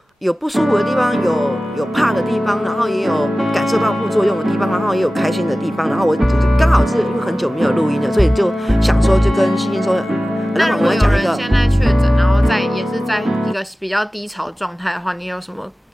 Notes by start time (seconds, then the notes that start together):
0.54 A2 D3 F#3 B3 D4
1.12 A2 D3 F#3 B3
1.27 B3
1.82 A3
1.95 A2 D3 F#3 B3
3.04 A2 E3 G3 C#4
3.38 A2 E3 G3 C#4
3.73 A2 E3 G3 C#4
4.09 A3
4.44 A2 E3 G3 C#4
4.66 A3
5.15 A2 E3 G3 C#4
5.84 A2 E3 G3 C#4
6.19 B1 A2 D3 F#3 B3 D4
6.77 A2 D3 F#3 B3
6.92 B3
7.47 A3
7.60 A2 D3 F#3 B3
8.19 B1
8.68 A1 A2 E3 G3 C#4
9.03 A2 E3 G3 C#4
9.37 A2 E3 G3 C#4
9.75 A3
10.09 A2 E3 G3 C#4
10.29 A3
10.80 A2 E3 G3 C#4
11.01 G1
11.49 F#1 A2 E3 G3 C#4
11.84 B1 A2 D3 F#3 B3 D4
12.42 A2 D3 F#3 B3
12.57 B3
13.12 A3
13.25 A2 D3 F#3 B3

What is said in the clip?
有不舒服的地方，有有怕的地方，然后也有感受到副作用的地方，然后也有开心的地方，然后我我就刚好是因为很久没有录音了，所以就想说就跟星星说，那如果有人现在确诊，然后在也是在一个比较低潮状态的话，你有什么